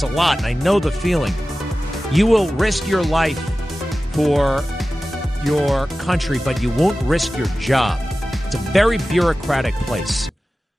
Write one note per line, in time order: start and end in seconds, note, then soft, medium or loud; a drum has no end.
0.00 2.56 D3 medium
0.00 2.56 D4 medium
0.00 2.56 F#4 medium
0.00 2.56 A4 medium
0.00 0.21 D5 medium
0.00 0.21 F#5 medium
0.06 0.14 D2 medium
0.06 0.08 D4 loud
0.06 closed hi-hat medium
0.17 0.25 D2 loud
0.17 open hi-hat loud
0.28 0.36 D2 loud
0.28 0.32 F#4 medium
0.28 0.47 E5 medium
0.28 0.47 G5 medium
0.28 closed hi-hat medium
0.39 0.41 D4 loud
0.39 kick loud
0.39 snare loud
0.39 closed hi-hat medium
0.50 0.58 D1 medium
0.50 closed hi-hat medium
0.61 0.69 D2 loud
0.61 0.65 F#4 medium
0.61 open hi-hat medium
0.72 0.80 D2 medium
0.72 0.74 D4 loud
0.72 closed hi-hat medium
0.83 1.11 F#4 medium
0.83 1.11 D5 loud
0.83 kick loud
0.83 closed hi-hat loud
0.83 noise sweep medium
0.94 1.02 D2 medium
0.94 0.98 F#4 medium
0.94 closed hi-hat medium
1.05 1.13 D2 loud
1.05 1.07 D4 loud
1.05 kick medium
1.05 open hi-hat loud
1.16 1.24 D2 medium
1.16 1.54 F#4 medium
1.16 1.54 D5 loud
1.16 closed hi-hat medium
1.27 1.31 F#4 medium
1.27 kick loud
1.27 snare loud
1.27 closed hi-hat loud
1.38 1.46 D2 medium
1.38 1.41 D4 loud
1.38 closed hi-hat medium
1.49 1.57 D2 loud
1.49 open hi-hat loud
1.60 1.68 D2 medium
1.60 1.98 D4 medium
1.60 1.64 F#4 medium
1.60 1.98 B4 loud
1.60 1.98 B4 medium
1.60 closed hi-hat medium
1.71 1.74 D4 loud
1.71 kick loud
1.71 closed hi-hat loud
1.82 1.90 D2 medium
1.82 closed hi-hat medium
1.93 2.01 D2 loud
1.93 1.97 F#4 medium
1.93 snare medium
1.93 open hi-hat loud
2.04 2.12 D2 loud
2.04 2.23 E4 medium
2.04 2.23 G4 medium
2.04 2.08 A4 medium
2.04 closed hi-hat medium
2.15 kick loud
2.15 snare loud
2.15 closed hi-hat loud
2.26 2.34 D2 medium
2.26 2.29 F#4 medium
2.26 closed hi-hat medium
2.37 2.45 D2 loud
2.37 2.41 D5 medium
2.37 open hi-hat medium
2.48 2.56 D2 medium
2.48 2.52 F#4 loud
2.48 closed hi-hat medium
2.59 6.09 E3 medium
2.59 6.09 B3 medium
2.59 2.62 E4 loud
2.59 6.09 G4 medium
2.59 2.88 G4 medium
2.59 2.88 B4 loud
2.59 6.09 F#5 medium
2.59 kick loud
2.59 closed hi-hat loud
2.59 crash medium
2.70 2.78 E2 medium
2.70 closed hi-hat medium
2.81 2.90 E2 loud
2.81 2.86 F#4 medium
2.81 open hi-hat loud
2.81 ride medium
2.92 3.01 E2 medium
2.92 2.95 E4 loud
2.92 3.30 G4 medium
2.92 3.30 B4 loud
2.92 closed hi-hat medium
3.03 kick loud
3.03 snare loud
3.03 closed hi-hat loud
3.14 3.23 E2 medium
3.14 3.19 F#4 medium
3.14 closed hi-hat medium
3.25 3.34 E2 loud
3.25 3.28 E4 loud
3.25 open hi-hat loud
3.25 ride medium
3.37 3.45 E2 loud
3.37 3.74 G4 medium
3.37 3.74 B4 medium
3.37 closed hi-hat medium
3.48 3.52 F#4 medium
3.48 kick loud
3.48 closed hi-hat loud
3.59 3.67 E2 medium
3.59 3.61 E4 loud
3.59 closed hi-hat medium
3.70 3.78 E2 loud
3.70 open hi-hat loud
3.70 ride medium
3.81 3.89 E2 loud
3.81 4.00 E4 medium
3.81 3.85 F#4 medium
3.81 4.00 C5 medium
3.81 closed hi-hat medium
3.92 3.94 E4 loud
3.92 kick loud
3.92 snare loud
3.92 closed hi-hat medium
4.03 4.11 E1 medium
4.03 closed hi-hat medium
4.14 4.22 E2 loud
4.14 4.18 F#4 medium
4.14 open hi-hat medium
4.14 ride medium
4.25 4.33 E2 medium
4.25 4.27 E4 loud
4.25 closed hi-hat medium
4.36 4.64 D5 medium
4.36 4.64 F#5 loud
4.36 kick loud
4.36 closed hi-hat loud
4.47 4.55 E2 medium
4.47 4.51 F#4 medium
4.47 closed hi-hat medium
4.58 4.66 E2 loud
4.58 4.60 E4 loud
4.58 kick medium
4.58 open hi-hat loud
4.58 ride medium
4.69 4.77 E2 loud
4.69 5.07 D5 medium
4.69 5.07 F#5 loud
4.69 closed hi-hat medium
4.80 4.84 F#4 medium
4.80 kick loud
4.80 snare loud
4.80 closed hi-hat loud
4.91 4.99 E2 medium
4.91 4.93 E4 loud
4.91 closed hi-hat medium
5.02 5.10 E2 loud
5.02 open hi-hat loud
5.02 ride medium
5.13 5.21 E2 medium
5.13 5.17 F#4 medium
5.13 5.51 D5 medium
5.13 5.51 F#5 medium
5.13 5.51 F#5 loud
5.13 closed hi-hat medium
5.24 5.27 E4 loud
5.24 kick loud
5.24 closed hi-hat medium
5.35 5.43 E2 medium
5.35 closed hi-hat medium
5.46 5.54 E2 loud
5.46 5.50 F#4 medium
5.46 snare medium
5.46 open hi-hat loud
5.46 ride medium
5.57 5.65 E2 loud
5.57 5.60 E4 loud
5.57 5.76 E5 medium
5.57 5.76 G5 medium
5.57 closed hi-hat medium
5.68 kick loud
5.68 snare loud
5.68 closed hi-hat loud
5.79 5.87 E1 medium
5.79 5.83 F#4 medium
5.79 closed hi-hat medium
5.90 5.98 E2 loud
5.90 5.93 E4 loud
5.90 open hi-hat loud
5.90 ride medium
6.01 6.09 E2 medium
6.01 closed hi-hat medium
6.12 9.62 C3 medium
6.12 9.62 G3 medium
6.12 10.29 A3 medium
6.12 10.29 E4 medium
6.12 6.16 G4 medium
6.12 6.41 C5 medium
6.12 6.41 E5 loud
6.12 kick loud
6.12 closed hi-hat medium
6.23 6.31 C2 medium
6.23 6.26 E4 loud
6.23 closed hi-hat medium
6.34 6.42 C2 loud
6.34 open hi-hat loud
6.34 ride medium
6.45 6.54 C2 medium
6.45 6.50 G4 medium
6.45 6.83 C5 medium
6.45 6.83 E5 loud
6.45 closed hi-hat medium
6.56 6.59 E4 loud
6.56 kick loud
6.56 snare loud
6.56 closed hi-hat medium
6.67 6.76 C2 medium
6.67 closed hi-hat medium
6.78 6.87 C2 loud
6.78 6.83 G4 medium
6.78 open hi-hat loud
6.78 ride medium
6.89 6.98 C2 medium
6.89 6.92 E4 loud
6.89 7.27 C5 medium
6.89 7.27 E5 loud
6.89 closed hi-hat medium
7.01 kick loud
7.01 closed hi-hat medium
7.12 7.20 C2 medium
7.12 7.16 G4 medium
7.12 closed hi-hat medium
7.23 7.31 C2 loud
7.23 7.25 E4 loud
7.23 open hi-hat loud
7.23 ride medium
7.34 7.42 C2 loud
7.34 7.53 A4 medium
7.34 7.52 F#5 medium
7.34 7.53 F#5 medium
7.34 closed hi-hat medium
7.45 7.49 G4 medium
7.45 kick loud
7.45 snare loud
7.45 closed hi-hat medium
7.56 7.64 G1 medium
7.56 7.58 E4 loud
7.56 closed hi-hat soft
7.67 7.75 C2 loud
7.67 open hi-hat loud
7.67 ride medium
7.78 7.86 C2 medium
7.78 7.82 G4 medium
7.78 closed hi-hat medium
7.89 7.91 E4 loud
7.89 8.17 E5 medium
7.89 8.17 G5 loud
7.89 kick loud
7.89 closed hi-hat medium
8.00 8.08 C2 medium
8.00 closed hi-hat soft
8.11 8.19 C2 loud
8.11 8.15 G4 medium
8.11 kick medium
8.11 open hi-hat loud
8.11 ride medium
8.22 8.30 C2 medium
8.22 8.24 E4 loud
8.22 8.59 E5 medium
8.22 8.60 G5 loud
8.22 closed hi-hat medium
8.33 kick loud
8.33 snare loud
8.33 closed hi-hat medium
8.44 8.52 C2 medium
8.44 8.48 G4 medium
8.44 closed hi-hat medium
8.55 8.63 C2 loud
8.55 8.57 E4 loud
8.55 open hi-hat loud
8.55 ride medium
8.66 8.74 C2 medium
8.66 9.04 E5 medium
8.66 9.04 G5 medium
8.66 9.04 G5 loud
8.66 closed hi-hat soft
8.77 8.81 G4 medium
8.77 kick loud
8.77 closed hi-hat medium
8.88 8.96 C2 medium
8.88 8.90 E4 loud
8.88 closed hi-hat medium
8.99 9.07 C2 loud
8.99 snare medium
8.99 open hi-hat loud
8.99 ride medium
9.10 9.18 C2 loud
9.10 9.13 E4 loud
9.10 9.29 C5 medium
9.10 9.29 A5 medium
9.10 closed hi-hat medium
9.21 9.25 C5 medium
9.21 kick loud
9.21 snare loud
9.21 closed hi-hat medium
9.32 9.40 G1 medium
9.32 9.36 G4 medium
9.32 closed hi-hat medium
9.43 9.51 C2 loud
9.43 9.46 E4 loud
9.43 open hi-hat loud
9.43 ride medium
9.54 9.62 C2 medium
9.54 9.57 G4 loud
9.54 closed hi-hat medium
9.65 10.29 C4 medium
9.65 9.94 C5 medium
9.65 9.93 A5 loud
9.65 9.94 A5 loud
9.65 kick loud
9.65 closed hi-hat medium
9.76 9.84 A1 medium
9.76 9.80 A4 medium
9.76 closed hi-hat soft
9.87 9.95 A1 loud
9.87 9.90 E4 loud
9.87 open hi-hat loud
9.87 ride medium
9.98 10.06 A1 medium
9.98 10.29 C5 medium
9.98 10.29 A5 loud
9.98 closed hi-hat medium
10.09 10.13 A4 medium
10.09 kick loud
10.09 snare loud
10.09 closed hi-hat medium
10.20 10.29 A1 medium
10.20 10.23 E4 loud
10.20 closed hi-hat medium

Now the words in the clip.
a lot and I know the feeling. You will risk your life for your country, but you won't risk your job. It's a very bureaucratic place.